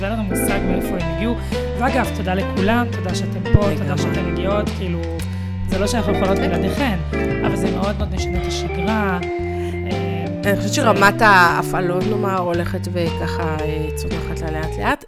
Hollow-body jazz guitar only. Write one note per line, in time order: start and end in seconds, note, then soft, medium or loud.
0.50 0.83 F4 medium
0.50 0.83 F5 medium
0.84 1.00 D#4 medium
0.84 1.00 D#5 medium
1.01 1.35 E4 medium
1.01 1.35 E5 loud
1.37 1.52 G3 soft
1.37 1.53 G4 medium
1.54 1.88 B3 medium
1.54 1.88 B4 medium
1.89 2.05 E4 medium
1.89 2.05 E5 loud
2.05 2.41 D4 medium
2.05 2.40 D5 medium
2.41 2.57 C4 medium
2.41 2.57 C5 medium
2.58 2.93 A#3 medium
2.58 2.92 A#4 medium
2.93 3.09 A3 medium
2.93 3.09 A4 medium
3.11 3.45 G3 medium
3.11 3.45 G4 medium
3.45 3.62 A#3 medium
3.45 3.62 A#4 loud
3.65 3.99 A3 medium
3.65 3.98 A4 medium
3.99 4.15 G3 medium
3.99 4.15 G4 medium
4.16 4.51 F3 medium
4.16 4.50 F4 medium
4.51 4.61 C3 medium
4.51 4.60 C4 medium
5.73 5.90 G4 medium
5.85 6.05 B4 medium
5.98 6.11 D#5 medium
6.14 6.26 F#5 medium
6.26 6.39 G5 loud
6.39 6.53 F5 medium
6.54 6.65 E5 loud
6.67 6.76 D#5 medium
6.80 7.19 D5 medium
7.19 7.28 A4 medium
7.31 7.45 G4 medium
7.45 7.56 E4 medium
9.93 10.24 D3 medium
9.93 10.25 G3 medium
9.93 10.25 C4 medium
9.93 10.25 F4 medium
12.01 12.33 D3 medium
12.01 12.34 A#3 medium
12.01 12.34 C4 medium
12.01 12.34 F#4 medium
14.12 14.44 G3 medium
14.12 14.44 A#3 medium
14.12 14.44 F4 medium
14.12 14.44 A4 medium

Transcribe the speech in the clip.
ואין לנו מושג מאיפה הם הגיעו. ואגב, תודה לכולם, תודה שאתם פה, תודה לגמרי. שאתם מגיעות, כאילו, זה לא שאנחנו יכולות כן. בלעדיכן, אבל זה מאוד מאוד משנה את השגרה. אה, אני חושבת שרמת ההפעלות, נאמר, הולכת וככה אה, צונחת לה לאט לאט,